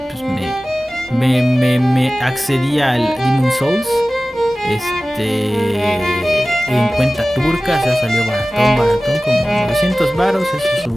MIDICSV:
0, 0, Header, 1, 2, 480
1, 0, Start_track
1, 0, Tempo, 952381
1, 82, Time_signature, 3, 2, 24, 8
1, 1036, Tempo, 924499
1, 5604, End_track
2, 0, Start_track
2, 0, Title_t, "Violin"
2, 0, Program_c, 0, 40
2, 0, Note_on_c, 0, 62, 54
2, 81, Note_off_c, 0, 62, 0
2, 83, Note_on_c, 0, 60, 80
2, 206, Note_off_c, 0, 60, 0
2, 215, Note_on_c, 0, 67, 62
2, 331, Note_off_c, 0, 67, 0
2, 335, Note_on_c, 0, 75, 61
2, 449, Note_off_c, 0, 75, 0
2, 456, Note_on_c, 0, 77, 65
2, 559, Note_on_c, 0, 60, 63
2, 568, Note_off_c, 0, 77, 0
2, 675, Note_on_c, 0, 75, 61
2, 678, Note_off_c, 0, 60, 0
2, 795, Note_off_c, 0, 75, 0
2, 796, Note_on_c, 0, 74, 64
2, 912, Note_on_c, 0, 67, 54
2, 914, Note_off_c, 0, 74, 0
2, 1024, Note_on_c, 0, 68, 71
2, 1030, Note_off_c, 0, 67, 0
2, 1147, Note_off_c, 0, 68, 0
2, 1147, Note_on_c, 0, 67, 64
2, 1262, Note_on_c, 0, 65, 54
2, 1268, Note_off_c, 0, 67, 0
2, 1381, Note_on_c, 0, 62, 58
2, 1385, Note_off_c, 0, 65, 0
2, 1501, Note_on_c, 0, 63, 87
2, 1503, Note_off_c, 0, 62, 0
2, 1623, Note_off_c, 0, 63, 0
2, 1624, Note_on_c, 0, 67, 64
2, 1744, Note_off_c, 0, 67, 0
2, 1751, Note_on_c, 0, 72, 70
2, 1860, Note_on_c, 0, 74, 71
2, 1868, Note_off_c, 0, 72, 0
2, 1974, Note_on_c, 0, 70, 81
2, 1983, Note_off_c, 0, 74, 0
2, 2100, Note_off_c, 0, 70, 0
2, 2103, Note_on_c, 0, 72, 64
2, 2224, Note_off_c, 0, 72, 0
2, 2230, Note_on_c, 0, 70, 66
2, 2346, Note_on_c, 0, 68, 62
2, 2347, Note_off_c, 0, 70, 0
2, 2464, Note_off_c, 0, 68, 0
2, 2465, Note_on_c, 0, 65, 75
2, 2584, Note_off_c, 0, 65, 0
2, 2584, Note_on_c, 0, 62, 64
2, 2705, Note_off_c, 0, 62, 0
2, 2707, Note_on_c, 0, 60, 60
2, 2829, Note_off_c, 0, 60, 0
2, 2834, Note_on_c, 0, 58, 63
2, 2957, Note_off_c, 0, 58, 0
2, 2959, Note_on_c, 0, 56, 89
2, 3082, Note_off_c, 0, 56, 0
2, 3094, Note_on_c, 0, 65, 78
2, 3208, Note_off_c, 0, 65, 0
2, 3210, Note_on_c, 0, 75, 80
2, 3325, Note_off_c, 0, 75, 0
2, 3332, Note_on_c, 0, 77, 78
2, 3445, Note_off_c, 0, 77, 0
2, 3452, Note_on_c, 0, 56, 81
2, 3565, Note_off_c, 0, 56, 0
2, 3573, Note_on_c, 0, 75, 78
2, 3686, Note_off_c, 0, 75, 0
2, 3694, Note_on_c, 0, 74, 77
2, 3807, Note_off_c, 0, 74, 0
2, 3813, Note_on_c, 0, 65, 71
2, 3927, Note_off_c, 0, 65, 0
2, 3927, Note_on_c, 0, 67, 83
2, 4044, Note_off_c, 0, 67, 0
2, 4044, Note_on_c, 0, 75, 71
2, 4161, Note_off_c, 0, 75, 0
2, 4169, Note_on_c, 0, 77, 74
2, 4281, Note_on_c, 0, 74, 66
2, 4283, Note_off_c, 0, 77, 0
2, 4399, Note_off_c, 0, 74, 0
2, 4402, Note_on_c, 0, 56, 104
2, 4518, Note_off_c, 0, 56, 0
2, 4532, Note_on_c, 0, 70, 82
2, 4642, Note_off_c, 0, 70, 0
2, 4657, Note_on_c, 0, 74, 74
2, 4765, Note_off_c, 0, 74, 0
2, 4771, Note_on_c, 0, 75, 84
2, 4881, Note_off_c, 0, 75, 0
2, 4886, Note_on_c, 0, 56, 83
2, 4998, Note_off_c, 0, 56, 0
2, 5009, Note_on_c, 0, 74, 78
2, 5119, Note_off_c, 0, 74, 0
2, 5128, Note_on_c, 0, 72, 74
2, 5238, Note_off_c, 0, 72, 0
2, 5245, Note_on_c, 0, 70, 67
2, 5355, Note_off_c, 0, 70, 0
2, 5362, Note_on_c, 0, 72, 85
2, 5474, Note_off_c, 0, 72, 0
2, 5475, Note_on_c, 0, 74, 80
2, 5592, Note_off_c, 0, 74, 0
2, 5604, End_track
0, 0, End_of_file